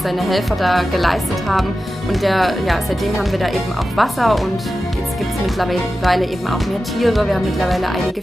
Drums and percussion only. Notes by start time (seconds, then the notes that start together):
0.20 open hi-hat, muted conga, high conga, low conga
0.48 kick, closed hi-hat, muted conga
0.65 snare
0.75 open hi-hat, muted conga
1.03 kick, high tom, high conga
1.19 mid tom
1.31 mid tom, muted conga, low conga
1.47 floor tom
1.59 kick, closed hi-hat, low conga
1.87 open hi-hat, muted conga, high conga
2.14 kick, snare, clap, closed hi-hat, muted conga
2.42 open hi-hat, muted conga, high conga, low conga
2.69 kick, closed hi-hat, muted conga
2.98 open hi-hat, muted conga
3.26 kick, snare, clap, closed hi-hat, high conga
3.54 open hi-hat, muted conga, low conga
3.81 kick, closed hi-hat, muted conga, low conga
4.10 open hi-hat, high conga
4.37 kick, snare, clap, closed hi-hat, muted conga
4.65 open hi-hat, muted conga, high conga, low conga
4.93 kick, closed hi-hat, muted conga
5.10 snare
5.21 open hi-hat, muted conga
5.49 kick, snare, clap, closed hi-hat, muted conga, high conga
5.77 open hi-hat, muted conga, low conga
6.04 kick, closed hi-hat, muted conga, low conga
6.32 open hi-hat, muted conga, high conga
6.60 kick, snare, clap, closed hi-hat, muted conga
6.88 open hi-hat, muted conga, high conga, low conga
7.15 kick, closed hi-hat
7.43 open hi-hat
7.71 kick, snare, clap, closed hi-hat, high conga
7.99 open hi-hat, muted conga, low conga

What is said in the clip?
seine Helfer da geleistet haben. Und der, ja, seitdem haben wir da eben auch Wasser und jetzt gibt es mittlerweile eben auch mehr Tiere. Wir haben mittlerweile einige